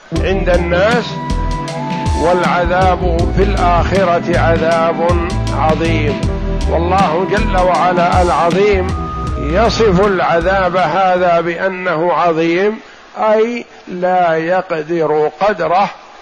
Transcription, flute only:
0.57 0.65 G5 medium
0.95 1.65 B5 medium
1.71 2.79 A5 loud
2.84 2.93 G5 medium
3.23 4.00 F#5 loud
3.99 4.75 E5 medium
4.74 5.49 G5 medium
6.63 6.98 G5 medium
7.01 7.79 B5 medium
7.77 8.51 A5 medium
8.52 8.92 G5 loud
8.90 11.94 D#6 loud

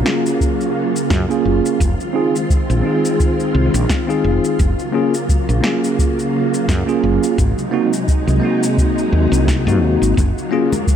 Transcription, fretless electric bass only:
1.10 1.24 F#2 medium
1.45 1.59 F#1 medium
1.80 1.94 F1 medium
2.70 2.80 A#1 medium
3.55 3.68 C2 medium
3.74 3.85 A#1 medium
4.24 4.38 F1 medium
4.59 4.73 F#1 medium
5.49 5.59 A#1 medium
6.69 6.82 F#2 loud
7.03 7.17 F#1 medium
7.38 7.52 G#1 loud
8.27 8.38 C2 medium
9.13 9.26 D#2 medium
9.32 9.68 C2 medium
9.67 9.82 G#2 medium
9.82 9.96 D#2 medium
10.02 10.13 G#1 medium
10.17 10.31 F#1 loud

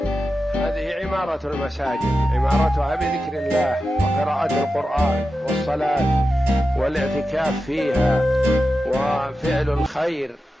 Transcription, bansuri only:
0.00 1.50 D5 medium
1.86 2.37 A#5 loud
2.35 2.84 G#5 loud
2.85 3.30 G5 loud
3.35 3.79 D#5 loud
3.85 4.29 G5 loud
4.34 4.84 F5 medium
4.82 4.98 D#5 medium
4.99 5.28 D5 medium
5.32 5.77 C5 medium
5.83 5.88 G#5 medium
5.87 6.32 G5 medium
6.31 6.79 F5 medium
6.80 6.86 D#5 medium
6.97 7.42 D5 medium
7.77 7.83 C#5 loud
7.82 9.39 C5 loud
9.77 9.86 G5 loud

